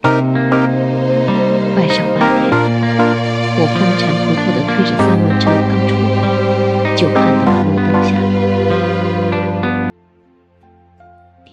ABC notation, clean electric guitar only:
X:1
M:4/4
L:1/8
Q:1/4=97
K:Cm
V:1 name="Clean electric guitar"
C, B,3 G,2 E B, | B,, B,3 F,2 D B, | A,, C3 G,2 E C | G,, =B,3 F,2 D B, |]